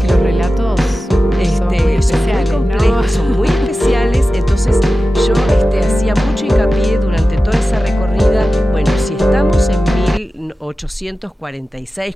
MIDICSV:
0, 0, Header, 1, 6, 480
1, 0, Start_track
1, 0, Key_signature, -2, "minor"
1, 0, Tempo, 674157
1, 72, Time_signature, 4, 2, 24, 8
1, 7243, End_track
2, 0, Start_track
2, 0, Title_t, "Felt piano"
2, 0, Program_c, 0, 0
2, 0, Control_c, 0, 64, 127
2, 0, Note_on_c, 0, 55, 89
2, 0, Note_on_c, 0, 62, 79
2, 0, Note_on_c, 0, 69, 75
2, 0, Note_on_c, 0, 72, 101
2, 62, Note_off_c, 0, 55, 0
2, 62, Note_on_c, 0, 55, 80
2, 69, Note_on_c, 0, 65, 73
2, 80, Note_off_c, 0, 69, 0
2, 80, Note_on_c, 0, 69, 72
2, 83, Note_off_c, 0, 62, 0
2, 83, Control_c, 0, 64, 0
2, 86, Note_off_c, 0, 72, 0
2, 89, Note_on_c, 0, 70, 88
2, 220, Control_c, 0, 64, 127
2, 763, Note_off_c, 0, 55, 0
2, 767, Note_off_c, 0, 65, 0
2, 772, Note_off_c, 0, 69, 0
2, 777, Note_off_c, 0, 70, 0
2, 784, Note_on_c, 0, 55, 83
2, 792, Note_on_c, 0, 65, 71
2, 800, Note_on_c, 0, 69, 71
2, 807, Note_on_c, 0, 70, 81
2, 1964, Note_off_c, 0, 55, 0
2, 1968, Note_off_c, 0, 65, 0
2, 1972, Note_off_c, 0, 69, 0
2, 1976, Note_off_c, 0, 70, 0
2, 1982, Note_on_c, 0, 55, 81
2, 1989, Note_on_c, 0, 65, 76
2, 1996, Note_on_c, 0, 69, 75
2, 2006, Note_on_c, 0, 70, 84
2, 2683, Note_off_c, 0, 55, 0
2, 2687, Note_off_c, 0, 65, 0
2, 2690, Note_off_c, 0, 69, 0
2, 2695, Note_off_c, 0, 70, 0
2, 2709, Note_on_c, 0, 55, 92
2, 2709, Note_on_c, 0, 65, 83
2, 2716, Note_on_c, 0, 69, 76
2, 2721, Note_on_c, 0, 70, 100
2, 2825, Note_off_c, 0, 55, 0
2, 2825, Note_off_c, 0, 65, 0
2, 2828, Note_off_c, 0, 69, 0
2, 2831, Note_off_c, 0, 70, 0
2, 3331, Note_on_c, 0, 55, 76
2, 3335, Note_on_c, 0, 65, 66
2, 3337, Note_on_c, 0, 69, 66
2, 3343, Note_on_c, 0, 70, 88
2, 3647, Note_off_c, 0, 55, 0
2, 3649, Note_off_c, 0, 65, 0
2, 3650, Note_off_c, 0, 69, 0
2, 3653, Note_off_c, 0, 70, 0
2, 3668, Note_on_c, 0, 55, 87
2, 3674, Note_on_c, 0, 65, 80
2, 3678, Note_on_c, 0, 69, 77
2, 3683, Note_on_c, 0, 70, 94
2, 3886, Note_off_c, 0, 55, 0
2, 3889, Note_off_c, 0, 65, 0
2, 3891, Note_off_c, 0, 69, 0
2, 3894, Note_off_c, 0, 70, 0
2, 3898, Note_on_c, 0, 55, 81
2, 3908, Note_on_c, 0, 62, 76
2, 3917, Note_on_c, 0, 69, 70
2, 3921, Control_c, 0, 64, 0
2, 3927, Note_on_c, 0, 72, 92
2, 4062, Control_c, 0, 64, 127
2, 4601, Note_off_c, 0, 55, 0
2, 4606, Note_off_c, 0, 62, 0
2, 4611, Note_off_c, 0, 69, 0
2, 4616, Note_off_c, 0, 72, 0
2, 4617, Note_on_c, 0, 55, 83
2, 4627, Note_on_c, 0, 62, 73
2, 4631, Note_on_c, 0, 69, 69
2, 4644, Note_on_c, 0, 72, 85
2, 5801, Note_off_c, 0, 55, 0
2, 5806, Note_off_c, 0, 62, 0
2, 5808, Note_off_c, 0, 69, 0
2, 5814, Note_off_c, 0, 72, 0
2, 5821, Note_on_c, 0, 55, 81
2, 5831, Note_on_c, 0, 62, 75
2, 5841, Note_on_c, 0, 69, 68
2, 5846, Note_on_c, 0, 72, 89
2, 6523, Note_off_c, 0, 55, 0
2, 6528, Note_off_c, 0, 62, 0
2, 6532, Note_off_c, 0, 69, 0
2, 6535, Note_off_c, 0, 72, 0
2, 6548, Note_on_c, 0, 55, 89
2, 6555, Note_on_c, 0, 62, 85
2, 6558, Note_on_c, 0, 69, 83
2, 6563, Note_on_c, 0, 72, 102
2, 6665, Note_off_c, 0, 55, 0
2, 6668, Note_off_c, 0, 62, 0
2, 6669, Note_off_c, 0, 69, 0
2, 6672, Note_off_c, 0, 72, 0
2, 7243, End_track
3, 0, Start_track
3, 0, Title_t, "Ambient pad"
3, 0, Program_c, 1, 92
3, 0, Note_on_c, 1, 60, 85
3, 0, Note_on_c, 1, 72, 83
3, 78, Note_on_c, 1, 55, 85
3, 81, Note_on_c, 1, 67, 79
3, 84, Note_off_c, 1, 72, 0
3, 85, Note_off_c, 1, 60, 0
3, 7243, Note_off_c, 1, 55, 0
3, 7243, Note_off_c, 1, 67, 0
3, 7243, End_track
4, 0, Start_track
4, 0, Title_t, "Harp"
4, 0, Program_c, 2, 46
4, 0, Note_on_c, 2, 53, 75
4, 0, Note_on_c, 2, 55, 69
4, 0, Note_on_c, 2, 57, 96
4, 108, Note_off_c, 2, 53, 0
4, 108, Note_off_c, 2, 55, 0
4, 305, Note_on_c, 2, 55, 78
4, 788, Note_on_c, 2, 53, 73
4, 1245, Note_off_c, 2, 57, 0
4, 1268, Note_on_c, 2, 58, 100
4, 1741, Note_off_c, 2, 55, 0
4, 1750, Note_on_c, 2, 55, 73
4, 2224, Note_off_c, 2, 53, 0
4, 2233, Note_on_c, 2, 53, 72
4, 2706, Note_off_c, 2, 58, 0
4, 2709, Note_on_c, 2, 58, 98
4, 3182, Note_off_c, 2, 55, 0
4, 3190, Note_on_c, 2, 55, 76
4, 3660, Note_off_c, 2, 53, 0
4, 3668, Note_on_c, 2, 53, 70
4, 3947, Note_off_c, 2, 55, 0
4, 3948, Note_off_c, 2, 53, 0
4, 4146, Note_on_c, 2, 57, 103
4, 4189, Note_off_c, 2, 58, 0
4, 4627, Note_on_c, 2, 55, 75
4, 5108, Note_on_c, 2, 53, 74
4, 5586, Note_off_c, 2, 57, 0
4, 5589, Note_on_c, 2, 57, 99
4, 6060, Note_off_c, 2, 55, 0
4, 6068, Note_on_c, 2, 55, 72
4, 6540, Note_off_c, 2, 53, 0
4, 6548, Note_on_c, 2, 53, 77
4, 7028, Note_off_c, 2, 57, 0
4, 7031, Note_on_c, 2, 57, 96
4, 7243, Note_off_c, 2, 53, 0
4, 7243, Note_off_c, 2, 55, 0
4, 7243, Note_off_c, 2, 57, 0
4, 7243, End_track
5, 0, Start_track
5, 0, Title_t, "Sub bass"
5, 0, Program_c, 3, 38
5, 69, Note_on_c, 3, 31, 101
5, 664, Note_off_c, 3, 31, 0
5, 789, Note_on_c, 3, 31, 93
5, 1971, Note_off_c, 3, 31, 0
5, 1991, Note_on_c, 3, 31, 96
5, 2585, Note_off_c, 3, 31, 0
5, 2716, Note_on_c, 3, 31, 91
5, 3895, Note_off_c, 3, 31, 0
5, 3908, Note_on_c, 3, 31, 97
5, 4504, Note_off_c, 3, 31, 0
5, 4630, Note_on_c, 3, 31, 96
5, 5812, Note_off_c, 3, 31, 0
5, 5836, Note_on_c, 3, 31, 93
5, 6427, Note_off_c, 3, 31, 0
5, 6560, Note_on_c, 3, 31, 90
5, 7243, Note_off_c, 3, 31, 0
5, 7243, End_track
6, 0, Start_track
6, 0, Title_t, "Drums"
6, 61, Note_on_c, 9, 42, 84
6, 67, Note_on_c, 9, 36, 110
6, 133, Note_off_c, 9, 42, 0
6, 138, Note_off_c, 9, 36, 0
6, 306, Note_on_c, 9, 42, 63
6, 377, Note_off_c, 9, 42, 0
6, 548, Note_on_c, 9, 42, 89
6, 559, Note_on_c, 9, 38, 126
6, 619, Note_off_c, 9, 42, 0
6, 630, Note_off_c, 9, 38, 0
6, 786, Note_on_c, 9, 42, 69
6, 788, Note_on_c, 9, 36, 92
6, 857, Note_off_c, 9, 42, 0
6, 859, Note_off_c, 9, 36, 0
6, 940, Note_on_c, 9, 38, 49
6, 1011, Note_off_c, 9, 38, 0
6, 1029, Note_on_c, 9, 42, 91
6, 1100, Note_off_c, 9, 42, 0
6, 1270, Note_on_c, 9, 36, 93
6, 1272, Note_on_c, 9, 42, 67
6, 1341, Note_off_c, 9, 36, 0
6, 1343, Note_off_c, 9, 42, 0
6, 1411, Note_on_c, 9, 36, 99
6, 1482, Note_off_c, 9, 36, 0
6, 1508, Note_on_c, 9, 42, 81
6, 1520, Note_on_c, 9, 38, 107
6, 1580, Note_off_c, 9, 42, 0
6, 1591, Note_off_c, 9, 38, 0
6, 1663, Note_on_c, 9, 38, 42
6, 1734, Note_off_c, 9, 38, 0
6, 1751, Note_on_c, 9, 42, 66
6, 1822, Note_off_c, 9, 42, 0
6, 1990, Note_on_c, 9, 36, 113
6, 1990, Note_on_c, 9, 42, 90
6, 2061, Note_off_c, 9, 36, 0
6, 2061, Note_off_c, 9, 42, 0
6, 2143, Note_on_c, 9, 38, 42
6, 2215, Note_off_c, 9, 38, 0
6, 2233, Note_on_c, 9, 42, 65
6, 2304, Note_off_c, 9, 42, 0
6, 2470, Note_on_c, 9, 42, 89
6, 2482, Note_on_c, 9, 38, 124
6, 2541, Note_off_c, 9, 42, 0
6, 2553, Note_off_c, 9, 38, 0
6, 2708, Note_on_c, 9, 42, 69
6, 2779, Note_off_c, 9, 42, 0
6, 2947, Note_on_c, 9, 42, 88
6, 2949, Note_on_c, 9, 36, 112
6, 3018, Note_off_c, 9, 42, 0
6, 3020, Note_off_c, 9, 36, 0
6, 3090, Note_on_c, 9, 42, 45
6, 3161, Note_off_c, 9, 42, 0
6, 3186, Note_on_c, 9, 42, 65
6, 3189, Note_on_c, 9, 36, 97
6, 3257, Note_off_c, 9, 42, 0
6, 3260, Note_off_c, 9, 36, 0
6, 3330, Note_on_c, 9, 36, 97
6, 3401, Note_off_c, 9, 36, 0
6, 3431, Note_on_c, 9, 42, 77
6, 3443, Note_on_c, 9, 38, 108
6, 3502, Note_off_c, 9, 42, 0
6, 3514, Note_off_c, 9, 38, 0
6, 3669, Note_on_c, 9, 42, 58
6, 3740, Note_off_c, 9, 42, 0
6, 3810, Note_on_c, 9, 42, 81
6, 3821, Note_on_c, 9, 38, 106
6, 3881, Note_off_c, 9, 42, 0
6, 3892, Note_off_c, 9, 38, 0
6, 3908, Note_on_c, 9, 36, 113
6, 3910, Note_on_c, 9, 42, 87
6, 3979, Note_off_c, 9, 36, 0
6, 3981, Note_off_c, 9, 42, 0
6, 4146, Note_on_c, 9, 42, 67
6, 4217, Note_off_c, 9, 42, 0
6, 4383, Note_on_c, 9, 42, 94
6, 4394, Note_on_c, 9, 38, 118
6, 4454, Note_off_c, 9, 42, 0
6, 4465, Note_off_c, 9, 38, 0
6, 4625, Note_on_c, 9, 42, 68
6, 4627, Note_on_c, 9, 36, 96
6, 4697, Note_off_c, 9, 42, 0
6, 4698, Note_off_c, 9, 36, 0
6, 4782, Note_on_c, 9, 38, 49
6, 4853, Note_off_c, 9, 38, 0
6, 4870, Note_on_c, 9, 42, 88
6, 4941, Note_off_c, 9, 42, 0
6, 5109, Note_on_c, 9, 36, 93
6, 5110, Note_on_c, 9, 42, 68
6, 5180, Note_off_c, 9, 36, 0
6, 5181, Note_off_c, 9, 42, 0
6, 5250, Note_on_c, 9, 36, 91
6, 5321, Note_off_c, 9, 36, 0
6, 5355, Note_on_c, 9, 42, 87
6, 5366, Note_on_c, 9, 38, 112
6, 5426, Note_off_c, 9, 42, 0
6, 5437, Note_off_c, 9, 38, 0
6, 5507, Note_on_c, 9, 38, 46
6, 5578, Note_off_c, 9, 38, 0
6, 5599, Note_on_c, 9, 42, 65
6, 5670, Note_off_c, 9, 42, 0
6, 5832, Note_on_c, 9, 36, 111
6, 5838, Note_on_c, 9, 42, 90
6, 5903, Note_off_c, 9, 36, 0
6, 5909, Note_off_c, 9, 42, 0
6, 5986, Note_on_c, 9, 38, 43
6, 6058, Note_off_c, 9, 38, 0
6, 6074, Note_on_c, 9, 42, 62
6, 6145, Note_off_c, 9, 42, 0
6, 6306, Note_on_c, 9, 42, 95
6, 6317, Note_on_c, 9, 38, 126
6, 6377, Note_off_c, 9, 42, 0
6, 6388, Note_off_c, 9, 38, 0
6, 6545, Note_on_c, 9, 42, 68
6, 6616, Note_off_c, 9, 42, 0
6, 6784, Note_on_c, 9, 42, 91
6, 6787, Note_on_c, 9, 36, 117
6, 6855, Note_off_c, 9, 42, 0
6, 6858, Note_off_c, 9, 36, 0
6, 6925, Note_on_c, 9, 42, 45
6, 6997, Note_off_c, 9, 42, 0
6, 7021, Note_on_c, 9, 42, 80
6, 7032, Note_on_c, 9, 38, 101
6, 7092, Note_off_c, 9, 42, 0
6, 7103, Note_off_c, 9, 38, 0
6, 7165, Note_on_c, 9, 42, 75
6, 7176, Note_on_c, 9, 38, 104
6, 7236, Note_off_c, 9, 42, 0
6, 7243, Note_off_c, 9, 38, 0
6, 7243, End_track
0, 0, End_of_file